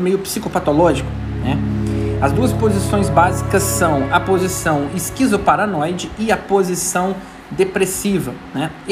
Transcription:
0.13 7.81 C#2 medium
0.13 7.82 G#2 medium
0.13 7.72 C#3 medium
0.69 3.94 G#3 medium
1.00 5.43 E4 medium
1.85 7.72 C#5 medium
4.46 7.71 F#4 medium
5.40 7.73 A#3 medium

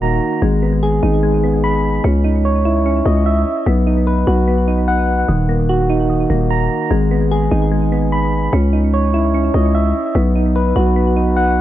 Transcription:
0.00 0.20 D#1 loud
0.00 0.42 D#3 medium
0.00 0.42 A#3 medium
0.00 0.42 D#4 medium
0.00 0.42 F#4 loud
0.00 0.42 A#5 loud
0.42 1.00 G#1 loud
0.42 1.22 G#3 loud
0.63 1.42 B3 medium
0.83 2.04 G#4 loud
1.03 2.00 G#1 loud
1.03 2.04 D#4 medium
1.23 2.04 G#3 medium
1.44 2.04 B3 medium
1.64 2.04 B5 loud
2.04 3.02 C#2 loud
2.04 2.85 C#4 medium
2.24 3.46 D#4 medium
2.45 3.67 C#5 medium
2.65 3.67 E4 medium
2.86 3.67 C#4 loud
3.06 3.45 C#2 loud
3.06 3.66 D#5 medium
3.26 3.66 E5 medium
3.66 4.25 B1 loud
3.66 4.46 B3 loud
3.87 4.67 D#4 medium
4.07 5.29 B4 loud
4.27 5.25 B1 loud
4.27 5.29 F#4 medium
4.48 5.29 B3 medium
4.68 5.29 D#4 medium
4.88 5.28 F#5 loud
5.28 6.26 D#1 loud
5.28 6.08 D#3 loud
5.49 6.29 A#3 medium
5.69 6.91 F#4 loud
5.90 6.91 D#4 medium
6.10 6.91 D#3 medium
6.30 6.69 D#1 loud
6.30 6.91 A#3 medium
6.50 6.91 A#5 loud
6.91 7.49 G#1 loud
6.91 7.70 G#3 loud
7.11 7.91 B3 medium
7.31 8.53 G#4 loud
7.51 8.49 G#1 loud
7.51 8.53 D#4 medium
7.72 8.53 G#3 medium
7.92 8.53 B3 medium
8.12 8.53 B5 loud
8.53 9.50 C#2 loud
8.53 9.33 C#4 medium
8.73 9.95 D#4 medium
8.94 10.15 C#5 medium
9.14 10.15 E4 medium
9.34 10.15 C#4 medium
9.54 9.93 C#2 loud
9.54 10.15 D#5 medium
9.75 10.15 E5 medium
10.15 10.73 B1 loud
10.15 10.95 B3 medium
10.36 11.15 D#4 medium
10.56 11.61 B4 loud
10.76 11.61 B1 loud
10.76 11.61 F#4 medium
10.96 11.61 B3 medium
11.16 11.61 D#4 medium
11.36 11.61 F#5 loud

